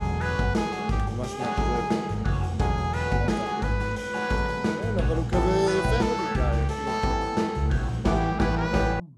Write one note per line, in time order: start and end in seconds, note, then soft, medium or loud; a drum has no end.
0.00 0.33 E1 loud
0.00 0.94 D3 medium
0.00 0.95 F#3 medium
0.00 0.95 G#3 medium
0.00 0.95 C#4 medium
0.00 0.23 G#4 loud
0.05 closed hi-hat medium
0.20 0.43 D4 medium
0.20 0.43 F#4 medium
0.20 0.43 G#4 medium
0.20 0.55 B4 loud
0.20 0.44 C#5 medium
0.20 closed hi-hat medium
0.39 0.53 G1 medium
0.39 kick medium
0.39 closed hi-hat medium
0.54 0.88 G#4 loud
0.54 muted clean electric guitar stroke soft
0.54 snare loud
0.54 closed hi-hat loud
0.72 0.87 D4 medium
0.72 0.87 F#4 medium
0.72 0.88 G#4 medium
0.72 0.88 C#5 medium
0.72 closed hi-hat medium
0.88 1.19 G#1 loud
0.88 1.06 G4 medium
0.88 muted clean electric guitar stroke soft
0.88 kick medium
0.88 closed hi-hat medium
1.06 muted clean electric guitar stroke soft
1.06 closed hi-hat medium
1.22 2.22 G#4 loud
1.22 muted clean electric guitar stroke soft
1.22 closed hi-hat loud
1.39 1.55 D4 medium
1.39 1.55 F#4 medium
1.39 1.56 G#4 medium
1.39 1.56 C#5 medium
1.39 snare soft
1.39 closed hi-hat medium
1.56 2.39 D3 medium
1.56 2.39 F#3 medium
1.56 2.39 G#3 medium
1.56 2.39 C#4 medium
1.56 muted clean electric guitar stroke soft
1.56 kick loud
1.56 closed hi-hat medium
1.74 muted clean electric guitar stroke soft
1.74 closed hi-hat medium
1.90 muted clean electric guitar stroke soft
1.90 snare loud
1.90 closed hi-hat medium
2.09 2.24 G#1 medium
2.09 closed hi-hat medium
2.25 2.44 F#1 loud
2.25 2.43 D4 medium
2.25 2.43 F#4 medium
2.25 2.43 G#4 medium
2.25 2.42 C#5 medium
2.25 kick medium
2.25 open hi-hat medium
2.44 2.58 F1 medium
2.44 muted clean electric guitar stroke soft
2.44 closed hi-hat medium
2.59 3.05 E1 loud
2.59 3.67 D3 medium
2.59 3.68 F#3 medium
2.59 3.68 G#3 medium
2.59 3.68 C#4 medium
2.59 2.95 G#4 loud
2.59 kick loud
2.59 closed hi-hat medium
2.78 closed hi-hat soft
2.93 3.16 D4 medium
2.93 3.16 F#4 medium
2.93 3.16 G#4 loud
2.93 3.30 B4 loud
2.93 3.16 C#5 medium
2.93 closed hi-hat medium
3.11 3.26 G1 medium
3.11 kick loud
3.11 closed hi-hat soft
3.27 3.64 G#4 loud
3.27 muted clean electric guitar stroke soft
3.27 snare loud
3.27 closed hi-hat loud
3.46 3.61 D4 medium
3.46 3.61 F#4 medium
3.46 3.62 G#4 medium
3.46 3.62 C#5 medium
3.46 closed hi-hat soft
3.62 3.92 G#1 loud
3.62 3.97 B4 medium
3.62 muted clean electric guitar stroke soft
3.62 kick medium
3.62 closed hi-hat medium
3.80 muted clean electric guitar stroke medium
3.80 snare soft
3.80 closed hi-hat medium
3.96 4.95 B4 loud
3.96 muted clean electric guitar stroke soft
3.96 closed hi-hat loud
4.13 4.29 D4 medium
4.13 4.29 F#4 medium
4.13 4.30 G#4 medium
4.13 4.30 C#5 medium
4.13 snare soft
4.13 closed hi-hat medium
4.30 5.12 D3 medium
4.30 5.12 F#3 medium
4.30 5.12 G#3 medium
4.30 5.12 C#4 medium
4.30 muted clean electric guitar stroke soft
4.30 kick loud
4.30 closed hi-hat medium
4.49 muted clean electric guitar stroke soft
4.49 closed hi-hat medium
4.64 muted clean electric guitar stroke soft
4.64 snare loud
4.64 closed hi-hat medium
4.82 4.97 G#1 medium
4.82 closed hi-hat medium
4.98 5.17 B1 loud
4.98 5.16 D4 medium
4.98 5.16 F#4 medium
4.98 5.17 G#4 medium
4.98 5.16 C#5 medium
4.98 kick loud
4.98 open hi-hat medium
5.16 5.33 A#1 medium
5.16 muted clean electric guitar stroke soft
5.16 closed hi-hat medium
5.33 5.78 A1 loud
5.33 6.40 E3 medium
5.33 6.41 G3 medium
5.33 6.41 B3 medium
5.33 5.40 C4 medium
5.33 5.69 A4 loud
5.33 kick loud
5.33 closed hi-hat medium
5.40 6.44 C#4 medium
5.51 closed hi-hat soft
5.66 5.89 B3 medium
5.66 5.89 E4 medium
5.66 5.89 G4 medium
5.66 6.03 B4 loud
5.66 5.90 C#5 loud
5.66 closed hi-hat medium
5.84 5.99 B1 medium
5.84 kick medium
5.84 closed hi-hat soft
6.00 6.37 A4 loud
6.00 muted clean electric guitar stroke soft
6.00 snare loud
6.00 closed hi-hat loud
6.18 6.34 B3 medium
6.18 6.34 E4 medium
6.18 6.35 G4 medium
6.18 6.35 C#5 loud
6.18 closed hi-hat medium
6.35 6.65 C#2 loud
6.35 6.69 G4 medium
6.35 muted clean electric guitar stroke soft
6.35 kick medium
6.35 closed hi-hat medium
6.52 muted clean electric guitar stroke soft
6.52 snare soft
6.52 closed hi-hat medium
6.69 7.68 A4 loud
6.69 muted clean electric guitar stroke soft
6.69 closed hi-hat loud
6.87 7.02 B3 medium
6.87 7.02 E4 medium
6.87 7.03 G4 medium
6.87 7.03 C#5 medium
6.87 snare soft
6.87 closed hi-hat medium
7.02 7.84 E3 medium
7.02 7.85 G3 medium
7.02 7.85 B3 medium
7.02 7.11 C4 medium
7.02 muted clean electric guitar stroke soft
7.02 kick loud
7.02 closed hi-hat medium
7.10 7.88 C#4 loud
7.21 muted clean electric guitar stroke soft
7.21 closed hi-hat medium
7.37 muted clean electric guitar stroke soft
7.37 snare loud
7.37 closed hi-hat medium
7.55 7.71 C#2 medium
7.55 closed hi-hat medium
7.70 7.87 B1 loud
7.70 7.88 B3 medium
7.70 7.89 E4 medium
7.70 7.88 G4 medium
7.70 7.87 C#5 medium
7.70 kick medium
7.70 open hi-hat medium
7.88 8.04 A#1 medium
7.88 muted clean electric guitar stroke soft
7.88 closed hi-hat medium
8.04 8.29 A1 loud
8.04 8.29 E3 loud
8.04 8.29 G3 loud
8.04 8.29 B3 medium
8.04 8.29 B3 loud
8.04 8.30 C#4 loud
8.04 8.29 E4 medium
8.04 8.41 G4 loud
8.04 8.30 G4 medium
8.04 8.24 G4 medium
8.04 8.30 C#5 medium
8.04 kick loud
8.04 snare loud
8.04 crash medium
8.39 8.64 A1 loud
8.39 8.63 E3 loud
8.39 8.63 G3 medium
8.39 8.63 B3 loud
8.39 8.64 B3 medium
8.39 8.64 C#4 medium
8.39 8.64 E4 loud
8.39 8.58 G4 loud
8.39 8.64 G4 loud
8.39 8.57 B4 loud
8.39 8.64 C#5 loud
8.39 kick loud
8.39 snare loud
8.57 9.00 B4 loud
8.72 8.98 A1 medium
8.72 8.97 E3 loud
8.72 8.97 G3 loud
8.72 8.98 B3 medium
8.72 8.98 B3 loud
8.72 8.98 C#4 loud
8.72 8.98 E4 loud
8.72 8.97 G4 loud
8.72 8.92 G4 loud
8.72 8.97 C#5 loud
8.72 kick loud
8.72 snare loud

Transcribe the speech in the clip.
ממש מאכזב. ממש מאכזב. כן, אבל הוא כזה family guy, אחי.